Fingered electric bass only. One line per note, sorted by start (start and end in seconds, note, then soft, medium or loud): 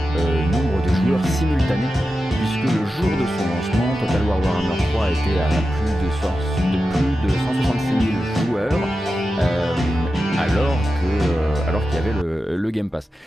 0.00 0.85 D2 loud
0.88 1.22 F#2 medium
1.25 1.58 D2 medium
1.60 2.27 C3 medium
2.31 2.64 A2 medium
3.02 3.69 G2 medium
3.73 4.06 B2 loud
4.09 4.42 D2 medium
4.44 4.77 G2 loud
4.79 6.53 D2 loud
6.57 6.90 F#2 loud
6.92 7.26 D2 medium
7.28 7.95 C3 medium
8.00 8.33 A2 medium
8.70 9.38 G2 medium
9.41 9.74 B2 loud
9.77 10.10 D2 medium
10.13 10.46 G2 loud
10.48 12.21 D2 loud